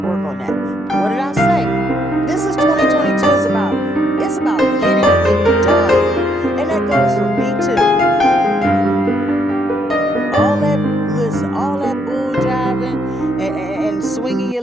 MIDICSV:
0, 0, Header, 1, 2, 480
1, 0, Start_track
1, 0, Key_signature, -3, "minor"
1, 0, Tempo, 909091
1, 741, Time_signature, 4, 2, 24, 8
1, 741, Tempo, 967742
1, 1221, Tempo, 891530
1, 3141, Tempo, 1001669
1, 3621, Tempo, 862069
1, 5541, Tempo, 952381
1, 6021, Tempo, 1032702
1, 6501, Tempo, 1088929
1, 7447, End_track
2, 0, Start_track
2, 0, Title_t, "Grand piano"
2, 0, Program_c, 0, 0
2, 0, Control_c, 0, 64, 127
2, 0, Note_on_c, 0, 43, 55
2, 0, Note_on_c, 0, 79, 69
2, 16, Note_on_c, 0, 55, 37
2, 17, Note_on_c, 0, 62, 43
2, 230, Note_off_c, 0, 55, 0
2, 230, Note_off_c, 0, 62, 0
2, 254, Note_on_c, 0, 59, 41
2, 255, Note_on_c, 0, 62, 43
2, 466, Note_off_c, 0, 79, 0
2, 469, Note_off_c, 0, 59, 0
2, 469, Note_off_c, 0, 62, 0
2, 474, Note_on_c, 0, 79, 85
2, 490, Note_on_c, 0, 55, 40
2, 493, Note_on_c, 0, 62, 46
2, 717, Note_off_c, 0, 43, 0
2, 720, Note_off_c, 0, 55, 0
2, 720, Note_on_c, 0, 36, 68
2, 721, Note_off_c, 0, 62, 0
2, 724, Note_on_c, 0, 77, 110
2, 733, Note_off_c, 0, 79, 0
2, 750, Control_c, 0, 64, 0
2, 842, Control_c, 0, 64, 127
2, 860, Note_on_c, 0, 55, 48
2, 984, Note_on_c, 0, 60, 50
2, 1054, Note_off_c, 0, 55, 0
2, 1095, Note_on_c, 0, 63, 47
2, 1174, Note_off_c, 0, 60, 0
2, 1222, Note_on_c, 0, 67, 54
2, 1291, Note_off_c, 0, 63, 0
2, 1334, Note_on_c, 0, 74, 87
2, 1336, Note_off_c, 0, 77, 0
2, 1345, Note_on_c, 0, 63, 53
2, 1420, Note_off_c, 0, 67, 0
2, 1444, Note_on_c, 0, 75, 94
2, 1462, Note_off_c, 0, 74, 0
2, 1462, Note_on_c, 0, 60, 55
2, 1540, Note_off_c, 0, 63, 0
2, 1582, Note_on_c, 0, 55, 49
2, 1658, Note_off_c, 0, 60, 0
2, 1676, Note_off_c, 0, 36, 0
2, 1684, Note_on_c, 0, 74, 102
2, 1697, Note_off_c, 0, 75, 0
2, 1699, Note_on_c, 0, 43, 52
2, 1716, Control_c, 0, 64, 0
2, 1777, Note_off_c, 0, 55, 0
2, 1815, Control_c, 0, 64, 127
2, 1824, Note_on_c, 0, 55, 53
2, 1896, Note_off_c, 0, 43, 0
2, 1945, Note_on_c, 0, 60, 52
2, 2020, Note_off_c, 0, 55, 0
2, 2073, Note_on_c, 0, 63, 55
2, 2141, Note_off_c, 0, 60, 0
2, 2193, Note_on_c, 0, 67, 59
2, 2265, Note_off_c, 0, 63, 0
2, 2316, Note_on_c, 0, 63, 46
2, 2384, Note_off_c, 0, 67, 0
2, 2414, Note_on_c, 0, 72, 99
2, 2419, Note_off_c, 0, 74, 0
2, 2430, Note_on_c, 0, 60, 59
2, 2504, Note_off_c, 0, 63, 0
2, 2541, Note_off_c, 0, 72, 0
2, 2541, Note_on_c, 0, 75, 89
2, 2552, Note_on_c, 0, 55, 55
2, 2619, Note_off_c, 0, 60, 0
2, 2652, Note_on_c, 0, 74, 109
2, 2662, Note_off_c, 0, 75, 0
2, 2668, Note_off_c, 0, 55, 0
2, 2671, Note_on_c, 0, 41, 69
2, 2676, Control_c, 0, 64, 0
2, 2772, Note_on_c, 0, 72, 85
2, 2773, Control_c, 0, 64, 127
2, 2776, Note_off_c, 0, 74, 0
2, 2784, Note_on_c, 0, 56, 49
2, 2880, Note_on_c, 0, 70, 91
2, 2895, Note_off_c, 0, 72, 0
2, 2896, Note_on_c, 0, 60, 50
2, 2971, Note_off_c, 0, 56, 0
2, 3003, Note_on_c, 0, 74, 89
2, 3009, Note_off_c, 0, 70, 0
2, 3011, Note_on_c, 0, 65, 51
2, 3089, Note_off_c, 0, 60, 0
2, 3116, Note_on_c, 0, 72, 106
2, 3133, Note_off_c, 0, 74, 0
2, 3133, Note_on_c, 0, 68, 62
2, 3205, Note_off_c, 0, 65, 0
2, 3251, Note_on_c, 0, 65, 53
2, 3325, Note_off_c, 0, 68, 0
2, 3382, Note_on_c, 0, 60, 54
2, 3453, Note_off_c, 0, 65, 0
2, 3510, Note_on_c, 0, 56, 56
2, 3576, Note_off_c, 0, 60, 0
2, 3604, Note_off_c, 0, 41, 0
2, 3609, Note_on_c, 0, 77, 103
2, 3610, Note_off_c, 0, 72, 0
2, 3623, Note_on_c, 0, 48, 59
2, 3632, Control_c, 0, 64, 0
2, 3702, Note_off_c, 0, 56, 0
2, 3728, Control_c, 0, 64, 127
2, 3747, Note_on_c, 0, 56, 50
2, 3823, Note_off_c, 0, 48, 0
2, 3864, Note_on_c, 0, 60, 57
2, 3938, Note_off_c, 0, 56, 0
2, 3982, Note_on_c, 0, 65, 56
2, 4053, Note_off_c, 0, 60, 0
2, 4084, Note_on_c, 0, 80, 117
2, 4095, Note_off_c, 0, 77, 0
2, 4106, Note_on_c, 0, 68, 58
2, 4171, Note_off_c, 0, 65, 0
2, 4208, Note_on_c, 0, 77, 98
2, 4210, Note_off_c, 0, 80, 0
2, 4222, Note_on_c, 0, 65, 52
2, 4292, Note_off_c, 0, 68, 0
2, 4324, Note_on_c, 0, 79, 106
2, 4332, Note_off_c, 0, 77, 0
2, 4343, Note_on_c, 0, 60, 57
2, 4410, Note_off_c, 0, 65, 0
2, 4458, Note_on_c, 0, 56, 53
2, 4531, Note_off_c, 0, 60, 0
2, 4554, Note_on_c, 0, 77, 89
2, 4570, Note_off_c, 0, 79, 0
2, 4570, Note_on_c, 0, 43, 69
2, 4577, Note_off_c, 0, 56, 0
2, 4586, Control_c, 0, 64, 0
2, 4666, Control_c, 0, 64, 127
2, 4685, Note_on_c, 0, 55, 53
2, 4808, Note_on_c, 0, 59, 54
2, 4878, Note_off_c, 0, 55, 0
2, 4926, Note_on_c, 0, 62, 53
2, 4998, Note_off_c, 0, 59, 0
2, 5042, Note_on_c, 0, 67, 56
2, 5115, Note_off_c, 0, 62, 0
2, 5155, Note_on_c, 0, 71, 51
2, 5235, Note_off_c, 0, 67, 0
2, 5270, Note_on_c, 0, 75, 83
2, 5276, Note_off_c, 0, 77, 0
2, 5284, Note_on_c, 0, 62, 50
2, 5356, Note_off_c, 0, 71, 0
2, 5409, Note_on_c, 0, 59, 50
2, 5487, Note_off_c, 0, 62, 0
2, 5513, Note_on_c, 0, 74, 93
2, 5515, Note_off_c, 0, 43, 0
2, 5529, Note_on_c, 0, 44, 62
2, 5532, Note_off_c, 0, 75, 0
2, 5539, Note_off_c, 0, 59, 0
2, 5548, Control_c, 0, 64, 0
2, 5631, Control_c, 0, 64, 127
2, 5649, Note_on_c, 0, 51, 46
2, 5770, Note_on_c, 0, 60, 40
2, 5845, Note_off_c, 0, 51, 0
2, 5890, Note_on_c, 0, 51, 42
2, 5967, Note_off_c, 0, 60, 0
2, 6001, Note_off_c, 0, 44, 0
2, 6016, Note_off_c, 0, 51, 0
2, 6016, Note_on_c, 0, 43, 57
2, 6029, Control_c, 0, 64, 0
2, 6123, Control_c, 0, 64, 127
2, 6131, Note_on_c, 0, 55, 41
2, 6250, Note_on_c, 0, 59, 45
2, 6324, Note_off_c, 0, 55, 0
2, 6373, Note_on_c, 0, 62, 39
2, 6448, Note_off_c, 0, 59, 0
2, 6484, Note_off_c, 0, 43, 0
2, 6486, Note_on_c, 0, 72, 74
2, 6489, Note_off_c, 0, 74, 0
2, 6499, Note_off_c, 0, 62, 0
2, 6500, Note_on_c, 0, 36, 52
2, 6510, Control_c, 0, 64, 0
2, 6608, Control_c, 0, 64, 127
2, 6622, Note_on_c, 0, 55, 35
2, 6746, Note_on_c, 0, 60, 37
2, 6816, Note_off_c, 0, 55, 0
2, 6862, Note_on_c, 0, 63, 36
2, 6939, Note_off_c, 0, 60, 0
2, 6986, Note_on_c, 0, 67, 38
2, 7057, Note_off_c, 0, 63, 0
2, 7111, Note_on_c, 0, 63, 41
2, 7177, Note_off_c, 0, 67, 0
2, 7232, Note_on_c, 0, 60, 34
2, 7298, Note_off_c, 0, 63, 0
2, 7349, Note_on_c, 0, 55, 35
2, 7416, Note_off_c, 0, 60, 0
2, 7442, Note_off_c, 0, 36, 0
2, 7447, Note_off_c, 0, 55, 0
2, 7447, Note_off_c, 0, 72, 0
2, 7447, End_track
0, 0, End_of_file